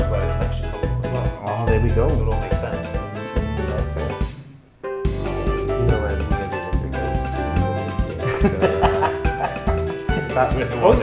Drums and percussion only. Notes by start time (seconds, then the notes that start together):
0.00 cowbell
0.21 closed hi-hat
0.31 closed hi-hat
0.41 kick, closed hi-hat, cowbell
0.63 closed hi-hat
0.73 closed hi-hat
0.83 kick, closed hi-hat, cowbell
1.04 closed hi-hat, cowbell
1.15 cross-stick, closed hi-hat
1.25 kick, closed hi-hat, cowbell
1.46 closed hi-hat
1.57 closed hi-hat
1.67 kick, closed hi-hat, cowbell
1.89 closed hi-hat
2.00 closed hi-hat
2.09 kick, closed hi-hat, cowbell
2.31 closed hi-hat
2.42 closed hi-hat
2.51 kick, closed hi-hat, cowbell
2.72 closed hi-hat, cowbell
2.85 cross-stick, closed hi-hat
2.94 kick, closed hi-hat, cowbell
3.16 closed hi-hat
3.26 closed hi-hat
3.36 kick, closed hi-hat, cowbell
3.57 closed hi-hat
3.68 cross-stick, closed hi-hat
3.78 kick, closed hi-hat, cowbell
3.99 closed hi-hat
4.10 cross-stick, closed hi-hat
4.21 kick, crash
5.05 kick, crash
5.26 cross-stick, closed hi-hat
5.37 closed hi-hat
5.46 kick, closed hi-hat
5.57 cross-stick
5.68 closed hi-hat
5.78 closed hi-hat
5.89 kick, cross-stick, closed hi-hat
6.10 closed hi-hat
6.20 cross-stick, closed hi-hat
6.31 kick, closed hi-hat
6.41 cross-stick
6.52 closed hi-hat
6.62 closed hi-hat
6.73 kick, closed hi-hat
6.94 cross-stick, closed hi-hat
7.05 closed hi-hat
7.14 kick, closed hi-hat
7.25 cross-stick
7.35 closed hi-hat
7.46 closed hi-hat
7.56 kick, cross-stick, closed hi-hat
7.78 closed hi-hat
7.88 cross-stick, closed hi-hat
7.98 kick, closed hi-hat
8.10 cross-stick
8.20 closed hi-hat
8.31 closed hi-hat
8.41 kick, closed hi-hat
8.62 cross-stick, closed hi-hat
8.73 closed hi-hat
8.83 kick, closed hi-hat
8.94 cross-stick
9.04 closed hi-hat
9.15 closed hi-hat
9.25 kick, cross-stick, closed hi-hat
9.45 closed hi-hat
9.56 cross-stick, closed hi-hat
9.66 kick, closed hi-hat
9.78 cross-stick
9.88 closed hi-hat
9.98 closed hi-hat
10.09 kick, closed hi-hat
10.30 cross-stick, closed hi-hat
10.40 closed hi-hat
10.51 kick, closed hi-hat
10.62 cross-stick
10.71 closed hi-hat
10.82 closed hi-hat
10.93 kick, cross-stick, closed hi-hat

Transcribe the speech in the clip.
was where the connection come from as well. Oh, there we go. So it all makes sense. Even, even better. Yeah, he was nowhere near the Olympic Games team in '88. So, uh, that, So if it was oh,